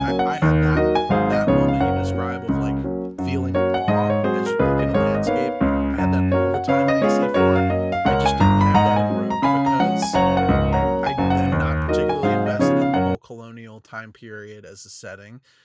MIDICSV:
0, 0, Header, 1, 2, 480
1, 0, Start_track
1, 0, Key_signature, 6, "major"
1, 0, Tempo, 348028
1, 549, Time_signature, 4, 2, 24, 8
1, 18135, End_track
2, 0, Start_track
2, 0, Title_t, "Grand piano"
2, 0, Program_c, 0, 0
2, 0, Note_on_c, 0, 80, 102
2, 104, Note_on_c, 0, 54, 54
2, 104, Note_on_c, 0, 58, 58
2, 108, Note_on_c, 0, 61, 56
2, 200, Note_off_c, 0, 80, 0
2, 264, Note_on_c, 0, 78, 90
2, 358, Note_off_c, 0, 58, 0
2, 359, Note_off_c, 0, 54, 0
2, 361, Note_off_c, 0, 61, 0
2, 521, Note_off_c, 0, 78, 0
2, 576, Note_on_c, 0, 39, 88
2, 581, Note_on_c, 0, 51, 81
2, 972, Note_off_c, 0, 39, 0
2, 976, Note_off_c, 0, 51, 0
2, 1037, Note_on_c, 0, 54, 51
2, 1046, Note_on_c, 0, 63, 55
2, 1047, Note_on_c, 0, 58, 48
2, 1057, Note_on_c, 0, 75, 87
2, 1067, Note_on_c, 0, 70, 60
2, 1074, Note_on_c, 0, 66, 73
2, 1298, Note_off_c, 0, 75, 0
2, 1299, Note_off_c, 0, 54, 0
2, 1305, Note_off_c, 0, 63, 0
2, 1306, Note_off_c, 0, 58, 0
2, 1316, Note_on_c, 0, 80, 102
2, 1326, Note_off_c, 0, 70, 0
2, 1330, Note_off_c, 0, 66, 0
2, 1475, Note_off_c, 0, 80, 0
2, 1507, Note_on_c, 0, 32, 67
2, 1517, Note_on_c, 0, 54, 41
2, 1522, Note_on_c, 0, 44, 82
2, 1529, Note_on_c, 0, 77, 89
2, 1531, Note_on_c, 0, 60, 42
2, 1537, Note_on_c, 0, 63, 45
2, 1540, Note_on_c, 0, 68, 75
2, 1540, Note_on_c, 0, 72, 85
2, 1774, Note_off_c, 0, 77, 0
2, 1779, Note_off_c, 0, 54, 0
2, 1789, Note_off_c, 0, 60, 0
2, 1793, Note_off_c, 0, 63, 0
2, 1802, Note_off_c, 0, 68, 0
2, 1802, Note_off_c, 0, 72, 0
2, 1823, Note_on_c, 0, 75, 81
2, 1916, Note_off_c, 0, 32, 0
2, 1924, Note_off_c, 0, 44, 0
2, 1971, Note_off_c, 0, 75, 0
2, 2025, Note_on_c, 0, 49, 77
2, 2026, Note_on_c, 0, 53, 43
2, 2030, Note_on_c, 0, 37, 65
2, 2033, Note_on_c, 0, 59, 53
2, 2041, Note_on_c, 0, 73, 90
2, 2046, Note_on_c, 0, 63, 49
2, 2046, Note_on_c, 0, 68, 64
2, 2048, Note_on_c, 0, 65, 63
2, 2272, Note_off_c, 0, 73, 0
2, 2280, Note_off_c, 0, 53, 0
2, 2285, Note_off_c, 0, 59, 0
2, 2294, Note_off_c, 0, 63, 0
2, 2297, Note_off_c, 0, 65, 0
2, 2297, Note_off_c, 0, 68, 0
2, 2321, Note_on_c, 0, 77, 83
2, 2417, Note_off_c, 0, 49, 0
2, 2420, Note_off_c, 0, 37, 0
2, 2461, Note_off_c, 0, 77, 0
2, 2484, Note_on_c, 0, 42, 63
2, 2486, Note_on_c, 0, 30, 57
2, 2488, Note_on_c, 0, 78, 81
2, 2491, Note_on_c, 0, 73, 61
2, 2502, Note_on_c, 0, 70, 61
2, 2885, Note_off_c, 0, 42, 0
2, 2887, Note_off_c, 0, 30, 0
2, 2953, Note_on_c, 0, 54, 35
2, 2953, Note_on_c, 0, 58, 41
2, 2957, Note_on_c, 0, 61, 38
2, 3216, Note_off_c, 0, 54, 0
2, 3216, Note_off_c, 0, 58, 0
2, 3219, Note_off_c, 0, 61, 0
2, 3426, Note_on_c, 0, 37, 57
2, 3430, Note_on_c, 0, 49, 61
2, 3703, Note_off_c, 0, 78, 0
2, 3835, Note_off_c, 0, 37, 0
2, 3837, Note_off_c, 0, 49, 0
2, 3864, Note_off_c, 0, 73, 0
2, 3870, Note_off_c, 0, 70, 0
2, 3921, Note_on_c, 0, 54, 47
2, 3929, Note_on_c, 0, 58, 34
2, 3933, Note_on_c, 0, 61, 47
2, 4182, Note_off_c, 0, 54, 0
2, 4188, Note_off_c, 0, 58, 0
2, 4190, Note_off_c, 0, 61, 0
2, 4390, Note_on_c, 0, 42, 66
2, 4798, Note_off_c, 0, 42, 0
2, 4879, Note_on_c, 0, 54, 41
2, 4889, Note_on_c, 0, 73, 91
2, 4890, Note_on_c, 0, 58, 45
2, 4897, Note_on_c, 0, 70, 59
2, 4899, Note_on_c, 0, 61, 47
2, 4906, Note_on_c, 0, 66, 65
2, 5134, Note_off_c, 0, 73, 0
2, 5140, Note_off_c, 0, 54, 0
2, 5148, Note_off_c, 0, 58, 0
2, 5155, Note_off_c, 0, 61, 0
2, 5159, Note_on_c, 0, 78, 89
2, 5161, Note_off_c, 0, 70, 0
2, 5166, Note_off_c, 0, 66, 0
2, 5317, Note_off_c, 0, 78, 0
2, 5346, Note_on_c, 0, 44, 77
2, 5350, Note_on_c, 0, 75, 88
2, 5364, Note_on_c, 0, 72, 63
2, 5369, Note_on_c, 0, 68, 61
2, 5603, Note_off_c, 0, 75, 0
2, 5634, Note_off_c, 0, 72, 0
2, 5637, Note_off_c, 0, 68, 0
2, 5652, Note_on_c, 0, 73, 88
2, 5755, Note_off_c, 0, 44, 0
2, 5805, Note_off_c, 0, 73, 0
2, 5836, Note_on_c, 0, 54, 45
2, 5839, Note_on_c, 0, 56, 41
2, 5845, Note_on_c, 0, 60, 52
2, 5849, Note_on_c, 0, 72, 92
2, 5850, Note_on_c, 0, 68, 73
2, 5863, Note_on_c, 0, 66, 63
2, 6094, Note_off_c, 0, 72, 0
2, 6099, Note_off_c, 0, 54, 0
2, 6100, Note_off_c, 0, 56, 0
2, 6105, Note_off_c, 0, 60, 0
2, 6118, Note_off_c, 0, 68, 0
2, 6124, Note_off_c, 0, 66, 0
2, 6152, Note_on_c, 0, 70, 78
2, 6297, Note_off_c, 0, 70, 0
2, 6334, Note_on_c, 0, 49, 67
2, 6337, Note_on_c, 0, 71, 87
2, 6339, Note_on_c, 0, 37, 71
2, 6359, Note_on_c, 0, 68, 70
2, 6360, Note_on_c, 0, 65, 64
2, 6579, Note_off_c, 0, 71, 0
2, 6609, Note_on_c, 0, 75, 77
2, 6613, Note_off_c, 0, 68, 0
2, 6614, Note_off_c, 0, 65, 0
2, 6708, Note_off_c, 0, 49, 0
2, 6711, Note_off_c, 0, 37, 0
2, 6763, Note_off_c, 0, 75, 0
2, 6803, Note_on_c, 0, 32, 67
2, 6814, Note_on_c, 0, 44, 65
2, 6818, Note_on_c, 0, 73, 94
2, 6829, Note_on_c, 0, 68, 63
2, 6834, Note_on_c, 0, 70, 68
2, 7059, Note_off_c, 0, 73, 0
2, 7088, Note_off_c, 0, 68, 0
2, 7091, Note_off_c, 0, 70, 0
2, 7096, Note_on_c, 0, 75, 71
2, 7182, Note_off_c, 0, 32, 0
2, 7189, Note_off_c, 0, 44, 0
2, 7247, Note_off_c, 0, 75, 0
2, 7252, Note_on_c, 0, 58, 48
2, 7258, Note_on_c, 0, 63, 43
2, 7264, Note_on_c, 0, 59, 47
2, 7265, Note_on_c, 0, 77, 86
2, 7284, Note_on_c, 0, 71, 61
2, 7285, Note_on_c, 0, 73, 61
2, 7521, Note_off_c, 0, 58, 0
2, 7526, Note_off_c, 0, 63, 0
2, 7530, Note_off_c, 0, 59, 0
2, 7732, Note_on_c, 0, 37, 81
2, 7752, Note_on_c, 0, 49, 74
2, 7929, Note_off_c, 0, 77, 0
2, 8001, Note_off_c, 0, 71, 0
2, 8002, Note_off_c, 0, 73, 0
2, 8124, Note_off_c, 0, 37, 0
2, 8136, Note_off_c, 0, 49, 0
2, 8249, Note_on_c, 0, 42, 81
2, 8650, Note_off_c, 0, 42, 0
2, 8708, Note_on_c, 0, 58, 44
2, 8712, Note_on_c, 0, 73, 85
2, 8717, Note_on_c, 0, 61, 52
2, 8742, Note_on_c, 0, 66, 65
2, 8745, Note_on_c, 0, 70, 64
2, 8965, Note_off_c, 0, 73, 0
2, 8973, Note_off_c, 0, 58, 0
2, 8979, Note_off_c, 0, 61, 0
2, 9005, Note_off_c, 0, 66, 0
2, 9007, Note_off_c, 0, 70, 0
2, 9021, Note_on_c, 0, 78, 72
2, 9171, Note_off_c, 0, 78, 0
2, 9209, Note_on_c, 0, 49, 79
2, 9222, Note_on_c, 0, 77, 100
2, 9223, Note_on_c, 0, 71, 70
2, 9231, Note_on_c, 0, 73, 77
2, 9462, Note_off_c, 0, 77, 0
2, 9486, Note_off_c, 0, 71, 0
2, 9490, Note_off_c, 0, 73, 0
2, 9492, Note_on_c, 0, 75, 108
2, 9610, Note_off_c, 0, 49, 0
2, 9646, Note_off_c, 0, 75, 0
2, 9669, Note_on_c, 0, 59, 51
2, 9673, Note_on_c, 0, 56, 59
2, 9677, Note_on_c, 0, 73, 89
2, 9681, Note_on_c, 0, 61, 60
2, 9698, Note_on_c, 0, 68, 82
2, 9702, Note_on_c, 0, 65, 84
2, 9928, Note_off_c, 0, 73, 0
2, 9934, Note_off_c, 0, 59, 0
2, 9937, Note_off_c, 0, 56, 0
2, 9942, Note_off_c, 0, 61, 0
2, 9962, Note_on_c, 0, 71, 78
2, 9963, Note_off_c, 0, 68, 0
2, 9965, Note_off_c, 0, 65, 0
2, 10120, Note_off_c, 0, 71, 0
2, 10126, Note_on_c, 0, 73, 104
2, 10139, Note_on_c, 0, 42, 88
2, 10148, Note_on_c, 0, 70, 83
2, 10152, Note_on_c, 0, 66, 80
2, 10391, Note_off_c, 0, 73, 0
2, 10422, Note_on_c, 0, 77, 90
2, 10427, Note_off_c, 0, 70, 0
2, 10429, Note_off_c, 0, 66, 0
2, 10552, Note_off_c, 0, 42, 0
2, 10589, Note_off_c, 0, 77, 0
2, 10611, Note_on_c, 0, 58, 47
2, 10617, Note_on_c, 0, 54, 54
2, 10618, Note_on_c, 0, 75, 77
2, 10623, Note_on_c, 0, 61, 50
2, 10877, Note_off_c, 0, 75, 0
2, 10881, Note_off_c, 0, 58, 0
2, 10886, Note_off_c, 0, 54, 0
2, 10889, Note_off_c, 0, 61, 0
2, 10927, Note_on_c, 0, 77, 101
2, 11083, Note_off_c, 0, 77, 0
2, 11104, Note_on_c, 0, 37, 74
2, 11120, Note_on_c, 0, 78, 98
2, 11133, Note_on_c, 0, 70, 78
2, 11140, Note_on_c, 0, 73, 69
2, 11370, Note_off_c, 0, 78, 0
2, 11387, Note_on_c, 0, 80, 110
2, 11401, Note_off_c, 0, 70, 0
2, 11404, Note_off_c, 0, 73, 0
2, 11516, Note_off_c, 0, 37, 0
2, 11552, Note_off_c, 0, 80, 0
2, 11587, Note_on_c, 0, 31, 86
2, 11591, Note_on_c, 0, 82, 111
2, 11593, Note_on_c, 0, 43, 77
2, 11845, Note_off_c, 0, 82, 0
2, 11872, Note_on_c, 0, 83, 99
2, 11974, Note_off_c, 0, 31, 0
2, 11977, Note_off_c, 0, 43, 0
2, 12034, Note_off_c, 0, 83, 0
2, 12055, Note_on_c, 0, 44, 90
2, 12061, Note_on_c, 0, 82, 114
2, 12064, Note_on_c, 0, 75, 87
2, 12074, Note_on_c, 0, 78, 94
2, 12319, Note_off_c, 0, 82, 0
2, 12345, Note_off_c, 0, 75, 0
2, 12351, Note_off_c, 0, 78, 0
2, 12360, Note_on_c, 0, 80, 77
2, 12370, Note_on_c, 0, 75, 58
2, 12373, Note_on_c, 0, 72, 57
2, 12471, Note_off_c, 0, 44, 0
2, 12546, Note_on_c, 0, 54, 51
2, 12558, Note_on_c, 0, 56, 46
2, 12563, Note_on_c, 0, 60, 52
2, 12773, Note_off_c, 0, 80, 0
2, 12812, Note_off_c, 0, 54, 0
2, 12817, Note_off_c, 0, 75, 0
2, 12818, Note_off_c, 0, 72, 0
2, 12820, Note_off_c, 0, 56, 0
2, 12824, Note_off_c, 0, 60, 0
2, 12832, Note_on_c, 0, 82, 93
2, 12995, Note_off_c, 0, 82, 0
2, 12996, Note_on_c, 0, 49, 81
2, 13006, Note_on_c, 0, 83, 96
2, 13024, Note_on_c, 0, 80, 77
2, 13035, Note_on_c, 0, 77, 84
2, 13271, Note_off_c, 0, 83, 0
2, 13305, Note_off_c, 0, 80, 0
2, 13311, Note_off_c, 0, 77, 0
2, 13327, Note_on_c, 0, 82, 95
2, 13419, Note_off_c, 0, 49, 0
2, 13483, Note_off_c, 0, 82, 0
2, 13504, Note_on_c, 0, 53, 47
2, 13513, Note_on_c, 0, 56, 50
2, 13513, Note_on_c, 0, 61, 57
2, 13516, Note_on_c, 0, 78, 97
2, 13768, Note_off_c, 0, 78, 0
2, 13770, Note_off_c, 0, 53, 0
2, 13777, Note_off_c, 0, 56, 0
2, 13777, Note_off_c, 0, 61, 0
2, 13824, Note_on_c, 0, 80, 85
2, 13973, Note_off_c, 0, 80, 0
2, 13973, Note_on_c, 0, 42, 73
2, 13989, Note_on_c, 0, 30, 77
2, 13991, Note_on_c, 0, 82, 101
2, 14002, Note_on_c, 0, 78, 87
2, 14007, Note_on_c, 0, 73, 89
2, 14245, Note_off_c, 0, 82, 0
2, 14275, Note_off_c, 0, 78, 0
2, 14278, Note_off_c, 0, 73, 0
2, 14302, Note_on_c, 0, 78, 93
2, 14319, Note_on_c, 0, 73, 52
2, 14325, Note_on_c, 0, 70, 60
2, 14365, Note_off_c, 0, 42, 0
2, 14375, Note_off_c, 0, 30, 0
2, 14459, Note_on_c, 0, 37, 84
2, 14471, Note_on_c, 0, 25, 69
2, 14724, Note_off_c, 0, 78, 0
2, 14773, Note_off_c, 0, 73, 0
2, 14776, Note_off_c, 0, 70, 0
2, 14791, Note_on_c, 0, 82, 90
2, 14810, Note_on_c, 0, 78, 67
2, 14812, Note_on_c, 0, 73, 72
2, 14849, Note_off_c, 0, 37, 0
2, 14856, Note_off_c, 0, 25, 0
2, 14928, Note_on_c, 0, 54, 44
2, 14930, Note_on_c, 0, 58, 47
2, 14930, Note_on_c, 0, 61, 45
2, 15199, Note_off_c, 0, 54, 0
2, 15200, Note_off_c, 0, 58, 0
2, 15200, Note_off_c, 0, 61, 0
2, 15200, Note_off_c, 0, 82, 0
2, 15248, Note_off_c, 0, 78, 0
2, 15250, Note_off_c, 0, 73, 0
2, 15259, Note_on_c, 0, 80, 95
2, 15417, Note_on_c, 0, 30, 75
2, 15420, Note_on_c, 0, 42, 88
2, 15537, Note_off_c, 0, 80, 0
2, 15590, Note_on_c, 0, 78, 89
2, 15807, Note_off_c, 0, 30, 0
2, 15809, Note_off_c, 0, 42, 0
2, 15863, Note_off_c, 0, 78, 0
2, 15888, Note_on_c, 0, 39, 83
2, 16306, Note_off_c, 0, 39, 0
2, 16383, Note_on_c, 0, 58, 44
2, 16384, Note_on_c, 0, 54, 48
2, 16396, Note_on_c, 0, 75, 77
2, 16402, Note_on_c, 0, 63, 42
2, 16405, Note_on_c, 0, 66, 57
2, 16418, Note_on_c, 0, 70, 65
2, 16648, Note_off_c, 0, 75, 0
2, 16649, Note_off_c, 0, 58, 0
2, 16651, Note_off_c, 0, 54, 0
2, 16663, Note_off_c, 0, 63, 0
2, 16676, Note_off_c, 0, 66, 0
2, 16679, Note_on_c, 0, 80, 80
2, 16683, Note_off_c, 0, 70, 0
2, 16839, Note_off_c, 0, 80, 0
2, 16863, Note_on_c, 0, 44, 66
2, 16867, Note_on_c, 0, 77, 91
2, 16876, Note_on_c, 0, 54, 41
2, 16881, Note_on_c, 0, 60, 35
2, 16886, Note_on_c, 0, 63, 42
2, 16886, Note_on_c, 0, 68, 66
2, 16889, Note_on_c, 0, 72, 82
2, 17123, Note_off_c, 0, 77, 0
2, 17139, Note_off_c, 0, 54, 0
2, 17143, Note_off_c, 0, 60, 0
2, 17146, Note_off_c, 0, 63, 0
2, 17157, Note_off_c, 0, 68, 0
2, 17159, Note_off_c, 0, 72, 0
2, 17183, Note_on_c, 0, 75, 69
2, 17275, Note_off_c, 0, 44, 0
2, 17333, Note_off_c, 0, 75, 0
2, 17367, Note_on_c, 0, 49, 81
2, 17367, Note_on_c, 0, 53, 44
2, 17375, Note_on_c, 0, 63, 54
2, 17382, Note_on_c, 0, 59, 39
2, 17387, Note_on_c, 0, 73, 88
2, 17394, Note_on_c, 0, 68, 68
2, 17400, Note_on_c, 0, 65, 65
2, 17626, Note_off_c, 0, 73, 0
2, 17627, Note_off_c, 0, 53, 0
2, 17633, Note_off_c, 0, 63, 0
2, 17638, Note_off_c, 0, 59, 0
2, 17652, Note_off_c, 0, 68, 0
2, 17655, Note_off_c, 0, 65, 0
2, 17676, Note_on_c, 0, 77, 87
2, 17769, Note_off_c, 0, 49, 0
2, 17820, Note_off_c, 0, 77, 0
2, 17837, Note_on_c, 0, 42, 72
2, 17842, Note_on_c, 0, 78, 82
2, 17868, Note_on_c, 0, 73, 60
2, 17871, Note_on_c, 0, 70, 61
2, 18135, Note_off_c, 0, 42, 0
2, 18135, Note_off_c, 0, 70, 0
2, 18135, Note_off_c, 0, 73, 0
2, 18135, Note_off_c, 0, 78, 0
2, 18135, End_track
0, 0, End_of_file